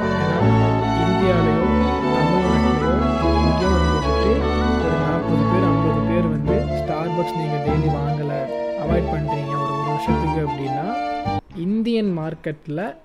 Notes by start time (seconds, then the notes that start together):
Already playing: A3 F#4
0.00 F#1 F#2 F#3 A3 F#4 A4 D5 B5
0.20 E3 A3 F#4
0.40 A1 A2 F#3 A3 C#4 F#4 A4 C#5 A5
0.61 G#3 A3 F#4
0.80 A1 A2 A3 C#4 F#4 A4 F#5 A5
1.01 A3 F#4
1.21 A1 A2 F#3 A3 B3 F#4 C#6
1.41 A3 F#4
1.60 D2 B3 D4 F#4 B4 B5
1.81 B3 C#4 F#4 F#5
2.01 D2 E3 B3 F#4 A4 A5
2.22 D3 B3 F#4
2.40 D2 F#3 B3 F#4 B5 D6
2.63 F#3 B3 F#4
2.81 D2 E3 B3 E4 G#4 B4 E6
3.01 B3 E4 C#5 E5
3.20 D2 E3 B3 E4 G#5 B5
3.42 G#3 B3 E4
3.61 D2 F#3 B3 D4 E4 F#4 B4 B5 D6
3.81 B3 E4 B4
4.01 C#2 E3 A3 C#4 E4 A4 C#5 G#5 C#6
4.22 E5
4.41 D2 D3 A3 B3 F#4 A4 F#5 D6
4.61 B4
4.81 E1 E2 E3 G#3 B3 D4 G#4 E5 D6
5.02 B4
5.22 A1 A2 E3 A3 C#4 E4 A4 C#5 C#6
6.46 D2 D3 A3 F4 A4 D5 F5
6.67 C5 E5
6.86 D5 F5
7.07 F5 A5
7.28 A4
7.47 D5 F5
7.67 D2 D3 A#3 E4 A#4 E5 G5
7.87 E5 G5
8.07 D5 F5
8.28 C5 E5
8.48 A#4 D5
8.87 C#2 A3 G4 A4 C#5 E5
9.07 E5 G5
9.27 C#5 E5 A5
9.47 A5 C#6
9.67 A4
9.87 F5 A5
10.06 D2 A3 D4 F4 G4 G5 A#5
10.26 G5 A#5
10.46 F4 F5 A5
10.65 E5 G5
10.85 A4 D5 F5
11.25 G1 G2 A#3 D4 A#4 D5 G5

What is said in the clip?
ஏன்னா இந்தியாவிலையோ தமிழ்நாட்டிலையோ இங்கே எங்கேயோ இருந்துக்கிட்டு ஒரு நாற்பது பேர் ஐம்பது பேர் வந்து ஸ்டார் பக்ஸ் நீங்கள் டெய்லி வாங்கலை அவாய்ட் பண்ணுறீங்க ஒரு ஒரு வருஷத்துக்கு அப்படின்னா இந்தியன் மார்க்கெட்டில்